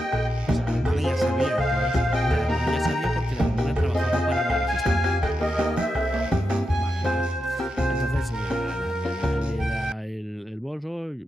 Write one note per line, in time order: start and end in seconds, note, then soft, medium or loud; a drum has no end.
0.00 0.27 D#5 medium
0.00 0.27 G5 loud
0.12 0.42 A#1 loud
0.12 bombo rim medium
0.12 cowbell medium
0.12 long guiro medium
0.48 0.85 A#1 medium
0.48 0.55 A#3 medium
0.48 0.55 D#4 medium
0.48 0.55 G4 medium
0.48 bombo low medium
0.48 bombo rim medium
0.48 high conga medium
0.48 low conga medium
0.48 low timbale medium
0.48 short guiro medium
0.67 0.80 A#3 medium
0.67 0.80 D#4 medium
0.67 0.80 F4 medium
0.67 bombo rim medium
0.67 short guiro medium
0.85 1.44 F2 loud
0.85 bombo low medium
0.85 bombo rim medium
0.85 cowbell loud
0.85 long guiro medium
1.04 1.10 C4 medium
1.04 1.10 F4 medium
1.04 1.10 G#4 medium
1.04 1.38 G#4 medium
1.04 1.42 C5 medium
1.22 1.47 C4 medium
1.22 1.47 F4 medium
1.22 1.48 G#4 medium
1.22 bombo rim medium
1.22 high conga medium
1.22 short guiro medium
1.40 1.58 C5 medium
1.40 1.59 D#5 medium
1.40 bombo rim medium
1.40 high conga medium
1.40 short guiro medium
1.58 1.87 C2 loud
1.58 1.93 C5 medium
1.58 1.93 F5 loud
1.58 bombo rim medium
1.58 cowbell medium
1.58 long guiro medium
1.94 2.31 A#1 loud
1.94 2.01 C4 medium
1.94 2.01 F4 medium
1.94 2.01 G#4 medium
1.94 2.12 C5 medium
1.94 2.13 F5 medium
1.94 bombo low medium
1.94 bombo rim medium
1.94 high conga medium
1.94 short guiro medium
2.13 2.26 C4 medium
2.13 2.26 F4 medium
2.13 2.26 G#4 medium
2.13 2.47 D#5 medium
2.13 2.47 G5 loud
2.13 bombo rim medium
2.13 short guiro medium
2.31 2.89 D#2 loud
2.31 bombo low medium
2.31 bombo rim medium
2.31 cowbell loud
2.31 long guiro medium
2.49 2.55 A#3 medium
2.49 2.56 D#4 medium
2.49 2.56 G4 medium
2.49 3.18 G5 medium
2.49 3.18 A#5 loud
2.67 2.93 A#3 medium
2.67 2.93 D#4 medium
2.67 2.93 G4 medium
2.67 bombo rim medium
2.67 high conga medium
2.67 short guiro medium
2.85 bombo rim medium
2.85 high conga medium
2.85 low conga medium
2.85 short guiro medium
3.03 3.33 A#1 loud
3.03 bombo rim medium
3.03 cowbell medium
3.03 long guiro medium
3.39 3.77 A#1 loud
3.39 3.46 A#3 medium
3.39 3.46 D#4 medium
3.39 3.47 G4 medium
3.39 bombo low medium
3.39 bombo rim medium
3.39 high conga medium
3.39 low conga medium
3.39 low timbale medium
3.39 short guiro medium
3.58 3.71 A#3 medium
3.58 3.71 D#4 medium
3.58 3.71 G4 medium
3.58 bombo rim medium
3.58 short guiro medium
3.76 4.35 F2 loud
3.76 bombo low medium
3.76 bombo rim medium
3.76 cowbell loud
3.76 long guiro medium
3.94 4.01 C4 medium
3.94 4.01 F4 soft
3.94 4.01 G#4 medium
3.94 4.29 C5 medium
3.94 4.29 D#5 medium
4.12 4.38 C4 medium
4.12 4.39 F4 medium
4.12 4.39 G#4 medium
4.12 bombo rim medium
4.12 high conga medium
4.12 short guiro medium
4.31 4.66 C5 medium
4.31 4.65 F5 loud
4.31 bombo rim medium
4.31 short guiro medium
4.49 4.78 C2 loud
4.49 bombo rim medium
4.49 cowbell medium
4.49 long guiro medium
4.67 5.19 F5 medium
4.67 5.18 G#5 loud
4.85 5.23 F2 medium
4.85 4.92 C4 medium
4.85 4.92 F4 medium
4.85 4.92 G4 medium
4.85 bombo low medium
4.85 bombo rim medium
4.85 high conga medium
4.85 low timbale medium
4.85 short guiro medium
5.04 5.17 C4 medium
5.04 5.17 F4 medium
5.04 5.17 G4 medium
5.04 bombo rim medium
5.04 short guiro medium
5.22 5.81 D#2 loud
5.22 5.31 D#5 medium
5.22 5.30 G5 loud
5.22 bombo low medium
5.22 bombo rim medium
5.22 cowbell loud
5.22 long guiro medium
5.40 5.47 A#3 medium
5.40 5.47 D#4 medium
5.40 5.47 G4 medium
5.40 5.74 A#4 medium
5.40 5.75 D#5 medium
5.59 5.84 A#3 medium
5.59 5.84 D#4 medium
5.59 5.84 G4 medium
5.59 bombo rim medium
5.59 high conga medium
5.59 high timbale loud
5.59 short guiro medium
5.76 6.28 C5 medium
5.76 6.28 E5 medium
5.76 bombo rim medium
5.76 high conga medium
5.76 low conga medium
5.76 short guiro medium
5.95 6.24 C2 medium
5.95 bombo rim medium
5.95 cowbell medium
5.95 long guiro medium
6.14 low timbale medium
6.32 6.61 G2 medium
6.32 6.38 C4 medium
6.32 6.38 E4 medium
6.32 6.38 G4 medium
6.32 bombo low medium
6.32 bombo rim medium
6.32 high conga medium
6.32 low conga medium
6.32 short guiro medium
6.49 6.62 C4 medium
6.49 6.63 E4 medium
6.49 6.63 G4 medium
6.49 bombo rim medium
6.49 low timbale loud
6.49 short guiro medium
6.68 7.41 F2 medium
6.68 7.02 G#5 loud
6.68 bombo low medium
6.68 high conga soft
6.68 long guiro medium
7.04 7.24 C4 medium
7.04 7.24 F4 medium
7.04 7.24 G#4 medium
7.04 7.38 C5 medium
7.04 bombo rim medium
7.04 high conga medium
7.04 short guiro medium
7.23 short guiro medium
7.41 7.70 C2 medium
7.41 7.58 C5 medium
7.41 high conga soft
7.41 long guiro medium
7.59 7.66 C4 medium
7.59 7.66 F4 soft
7.59 7.66 G4 medium
7.59 7.67 A#4 medium
7.59 bombo rim medium
7.77 8.14 C2 medium
7.77 8.03 C4 medium
7.77 8.03 F4 medium
7.77 8.03 G#4 medium
7.77 8.11 C5 medium
7.77 bombo low medium
7.77 bombo rim medium
7.77 high conga medium
7.77 short guiro medium
7.95 short guiro medium
8.14 8.87 A#1 medium
8.14 8.22 A#4 medium
8.14 bombo low medium
8.14 high conga soft
8.14 long guiro medium
8.32 9.38 A#4 medium
8.50 8.70 C#4 medium
8.50 8.70 F4 medium
8.50 8.70 A#4 medium
8.50 bombo rim medium
8.50 high conga medium
8.50 short guiro medium
8.68 short guiro medium
8.87 9.16 F2 medium
8.87 high conga soft
8.87 long guiro medium
9.05 9.11 C#4 medium
9.05 9.12 F4 medium
9.05 9.12 A#4 medium
9.23 9.60 C#2 medium
9.23 9.49 C#4 medium
9.23 9.49 F4 medium
9.23 9.49 A#4 medium
9.23 bombo low medium
9.23 bombo rim medium
9.23 high conga medium
9.23 short guiro medium
9.42 short guiro medium
9.59 9.92 C2 medium
9.59 9.92 G5 loud
9.59 bombo low medium
9.59 high conga soft
9.59 long guiro medium